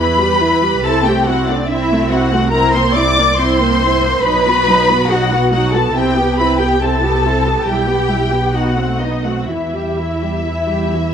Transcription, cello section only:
0.00 0.82 B4 medium
0.84 1.06 A4 medium
1.08 1.28 G4 medium
1.26 1.48 F#4 medium
1.48 1.69 D4 medium
1.69 2.10 E4 medium
2.10 2.52 F#4 medium
2.52 2.73 A#4 medium
2.73 2.95 C5 medium
2.95 3.38 D5 medium
3.37 4.24 C5 medium
4.23 5.10 B4 medium
5.10 5.50 F#4 medium
5.51 5.73 F#4 medium
5.74 5.87 A4 medium
5.88 5.95 A4 medium
5.95 6.37 G4 medium
6.38 6.59 B4 medium
6.60 6.81 G4 medium
6.81 7.66 A4 medium
7.67 8.54 G4 medium
8.54 9.00 F#4 medium
9.01 9.24 D#4 medium
9.25 9.48 F#4 soft
9.49 11.13 E4 soft

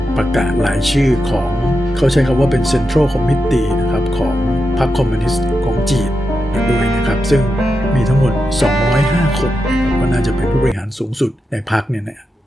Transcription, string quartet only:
0.00 5.77 G3 medium
0.00 7.42 C4 medium
0.00 7.00 F4 medium
0.00 7.42 A4 medium
5.77 9.91 F3 medium
6.20 10.72 A#2 medium
6.20 9.91 D#3 medium
6.81 10.72 G4 medium
9.90 10.72 G3 medium
10.12 10.72 C4 medium
10.19 10.72 F4 medium

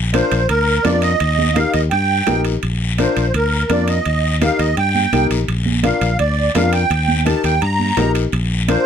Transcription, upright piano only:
0.13 0.38 D4 medium
0.13 0.39 F4 medium
0.13 0.39 A#4 medium
0.85 1.10 D4 medium
0.85 1.10 F4 medium
0.85 1.10 A#4 medium
1.56 1.81 D#4 medium
1.56 1.81 G4 medium
1.56 1.81 A#4 medium
2.27 2.52 D#4 medium
2.27 2.52 G4 medium
2.27 2.52 A#4 medium
2.98 3.24 D4 medium
2.98 3.24 F4 medium
2.98 3.24 A#4 medium
3.70 3.95 D4 medium
3.70 3.95 F4 medium
3.70 3.95 A#4 medium
4.41 4.66 D#4 medium
4.41 4.66 G4 medium
4.41 4.67 A#4 medium
5.13 5.38 D#4 medium
5.13 5.38 G4 medium
5.13 5.38 A#4 medium
5.83 6.08 D4 medium
5.83 6.09 F4 medium
5.83 6.09 A#4 medium
6.55 6.80 D4 medium
6.55 6.80 F4 medium
6.55 6.80 A#4 medium
7.25 7.51 D#4 medium
7.25 7.51 G4 medium
7.25 7.51 A#4 medium
7.97 8.22 D#4 medium
7.97 8.22 G4 medium
7.97 8.23 A#4 medium
8.68 8.85 D4 medium
8.68 8.85 F4 medium
8.68 8.85 A#4 medium

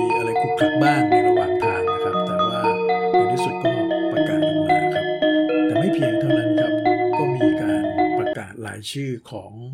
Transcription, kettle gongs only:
0.00 2.11 D#2 medium
0.00 0.57 A#4 medium
0.62 0.70 E4 soft
1.12 2.60 F#4 medium
1.63 1.71 E4 soft
2.14 3.61 F#3 medium
2.63 2.71 E4 soft
3.13 4.64 F#4 medium
3.65 3.73 E4 soft
4.16 5.71 D#3 medium
4.69 4.77 E4 soft
5.22 6.82 D#4 medium
5.76 5.84 E4 soft
6.30 7.94 A#2 medium
6.86 6.94 E4 soft
7.42 8.33 D#4 medium
7.47 8.33 D#2 medium
7.98 8.06 E4 soft

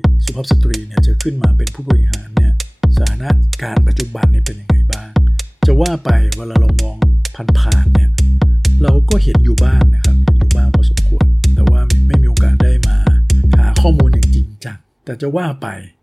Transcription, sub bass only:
7.72 7.82 C2 loud
7.86 8.02 C2 medium
8.18 8.37 C2 medium
8.65 8.83 C2 medium
9.11 9.30 G1 medium
9.58 9.68 C2 medium
9.71 9.88 C2 medium
10.04 10.23 C2 medium
10.51 10.69 C2 medium
10.97 11.16 G1 medium
11.44 11.54 C2 medium
11.58 11.74 C2 medium
11.90 12.09 C2 medium
12.37 12.55 C2 medium
12.83 13.02 G1 medium
13.30 13.40 C2 medium
13.44 13.60 C2 medium
13.76 13.95 C2 medium
14.23 14.41 C2 medium

